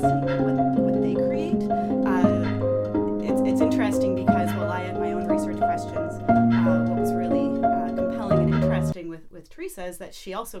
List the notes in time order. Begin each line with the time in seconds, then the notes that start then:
0.03 C#3 F5
0.22 C5
0.39 C4 G#4
0.58 F5
0.76 G#3 C5
0.96 G#4
1.15 C5
1.33 G#4
1.52 G#3
1.70 F5
1.90 C4 C5
2.07 G#4
2.23 G#2 D#5
2.61 C5
2.94 D#4 G#4
3.28 C4 C5
3.60 D#4 D#5
3.93 C5
4.28 G#2 F5
4.62 D#5
4.95 G#4
5.29 D#4 D#5
5.61 F5
5.96 D#5
6.29 A#2 F5
6.66 C#5
6.97 G#4
7.31 C#4 C#5
7.63 F5
7.98 C#5
8.30 D#2 D#5
8.62 C#5